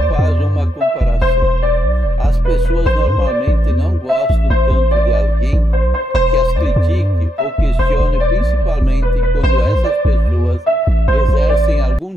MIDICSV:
0, 0, Header, 1, 3, 480
1, 0, Start_track
1, 0, Key_signature, 0, "minor"
1, 0, Tempo, 410959
1, 1418, Time_signature, 4, 2, 24, 8
1, 14001, End_track
2, 0, Start_track
2, 0, Title_t, "Upright piano"
2, 0, Program_c, 0, 0
2, 0, Note_on_c, 0, 74, 85
2, 893, Note_off_c, 0, 74, 0
2, 942, Note_on_c, 0, 76, 82
2, 1392, Note_off_c, 0, 76, 0
2, 1419, Note_on_c, 0, 72, 106
2, 1870, Note_off_c, 0, 72, 0
2, 1898, Note_on_c, 0, 74, 88
2, 2811, Note_off_c, 0, 74, 0
2, 2859, Note_on_c, 0, 71, 81
2, 3076, Note_off_c, 0, 71, 0
2, 3094, Note_on_c, 0, 71, 77
2, 3319, Note_off_c, 0, 71, 0
2, 3340, Note_on_c, 0, 72, 108
2, 3791, Note_off_c, 0, 72, 0
2, 3815, Note_on_c, 0, 74, 80
2, 4730, Note_off_c, 0, 74, 0
2, 4776, Note_on_c, 0, 76, 80
2, 5228, Note_off_c, 0, 76, 0
2, 5258, Note_on_c, 0, 72, 93
2, 5709, Note_off_c, 0, 72, 0
2, 5737, Note_on_c, 0, 74, 89
2, 6651, Note_off_c, 0, 74, 0
2, 6693, Note_on_c, 0, 72, 72
2, 6918, Note_off_c, 0, 72, 0
2, 6939, Note_on_c, 0, 72, 83
2, 7161, Note_off_c, 0, 72, 0
2, 7180, Note_on_c, 0, 72, 122
2, 7630, Note_off_c, 0, 72, 0
2, 7661, Note_on_c, 0, 74, 86
2, 8573, Note_off_c, 0, 74, 0
2, 8621, Note_on_c, 0, 76, 82
2, 9071, Note_off_c, 0, 76, 0
2, 9100, Note_on_c, 0, 72, 99
2, 9551, Note_off_c, 0, 72, 0
2, 9579, Note_on_c, 0, 74, 90
2, 10492, Note_off_c, 0, 74, 0
2, 10538, Note_on_c, 0, 71, 79
2, 10756, Note_off_c, 0, 71, 0
2, 10773, Note_on_c, 0, 71, 78
2, 10998, Note_off_c, 0, 71, 0
2, 11020, Note_on_c, 0, 72, 111
2, 11470, Note_off_c, 0, 72, 0
2, 11495, Note_on_c, 0, 74, 82
2, 12410, Note_off_c, 0, 74, 0
2, 12456, Note_on_c, 0, 76, 77
2, 12908, Note_off_c, 0, 76, 0
2, 12940, Note_on_c, 0, 72, 95
2, 13390, Note_off_c, 0, 72, 0
2, 13418, Note_on_c, 0, 74, 89
2, 14001, Note_off_c, 0, 74, 0
2, 14001, End_track
3, 0, Start_track
3, 0, Title_t, "808-style bass"
3, 0, Program_c, 1, 38
3, 99, Note_on_c, 1, 28, 96
3, 213, Note_off_c, 1, 28, 0
3, 218, Note_on_c, 1, 40, 105
3, 459, Note_on_c, 1, 43, 102
3, 476, Note_off_c, 1, 40, 0
3, 639, Note_on_c, 1, 40, 98
3, 656, Note_off_c, 1, 43, 0
3, 809, Note_off_c, 1, 40, 0
3, 1178, Note_on_c, 1, 28, 103
3, 1409, Note_off_c, 1, 28, 0
3, 1418, Note_on_c, 1, 28, 109
3, 1649, Note_off_c, 1, 28, 0
3, 1658, Note_on_c, 1, 28, 103
3, 2137, Note_on_c, 1, 35, 99
3, 2155, Note_off_c, 1, 28, 0
3, 2378, Note_on_c, 1, 28, 96
3, 2396, Note_off_c, 1, 35, 0
3, 2606, Note_off_c, 1, 28, 0
3, 2618, Note_on_c, 1, 28, 108
3, 3309, Note_off_c, 1, 28, 0
3, 3338, Note_on_c, 1, 33, 103
3, 3578, Note_on_c, 1, 45, 100
3, 3595, Note_off_c, 1, 33, 0
3, 3697, Note_on_c, 1, 33, 105
3, 3715, Note_off_c, 1, 45, 0
3, 3812, Note_off_c, 1, 33, 0
3, 4058, Note_on_c, 1, 33, 108
3, 4298, Note_on_c, 1, 40, 98
3, 4316, Note_off_c, 1, 33, 0
3, 4640, Note_off_c, 1, 40, 0
3, 5018, Note_on_c, 1, 33, 106
3, 5249, Note_off_c, 1, 33, 0
3, 5258, Note_on_c, 1, 33, 109
3, 5489, Note_off_c, 1, 33, 0
3, 5498, Note_on_c, 1, 33, 103
3, 6420, Note_off_c, 1, 33, 0
3, 6459, Note_on_c, 1, 33, 106
3, 6817, Note_on_c, 1, 35, 96
3, 6835, Note_off_c, 1, 33, 0
3, 6932, Note_off_c, 1, 35, 0
3, 7178, Note_on_c, 1, 28, 104
3, 7658, Note_on_c, 1, 40, 98
3, 7675, Note_off_c, 1, 28, 0
3, 7778, Note_on_c, 1, 28, 100
3, 7795, Note_off_c, 1, 40, 0
3, 7892, Note_off_c, 1, 28, 0
3, 7898, Note_on_c, 1, 40, 103
3, 8138, Note_on_c, 1, 43, 99
3, 8156, Note_off_c, 1, 40, 0
3, 8318, Note_on_c, 1, 40, 97
3, 8336, Note_off_c, 1, 43, 0
3, 8489, Note_off_c, 1, 40, 0
3, 8858, Note_on_c, 1, 28, 103
3, 9088, Note_off_c, 1, 28, 0
3, 9098, Note_on_c, 1, 28, 107
3, 9329, Note_off_c, 1, 28, 0
3, 9338, Note_on_c, 1, 28, 108
3, 9818, Note_on_c, 1, 35, 101
3, 9835, Note_off_c, 1, 28, 0
3, 10057, Note_on_c, 1, 28, 100
3, 10075, Note_off_c, 1, 35, 0
3, 10286, Note_off_c, 1, 28, 0
3, 10298, Note_on_c, 1, 28, 105
3, 10989, Note_off_c, 1, 28, 0
3, 11019, Note_on_c, 1, 33, 108
3, 11259, Note_on_c, 1, 45, 100
3, 11276, Note_off_c, 1, 33, 0
3, 11379, Note_on_c, 1, 33, 102
3, 11396, Note_off_c, 1, 45, 0
3, 11492, Note_off_c, 1, 33, 0
3, 11738, Note_on_c, 1, 33, 105
3, 11978, Note_on_c, 1, 40, 99
3, 11996, Note_off_c, 1, 33, 0
3, 12320, Note_off_c, 1, 40, 0
3, 12699, Note_on_c, 1, 33, 104
3, 12929, Note_off_c, 1, 33, 0
3, 12939, Note_on_c, 1, 33, 109
3, 13169, Note_off_c, 1, 33, 0
3, 13178, Note_on_c, 1, 33, 103
3, 14001, Note_off_c, 1, 33, 0
3, 14001, End_track
0, 0, End_of_file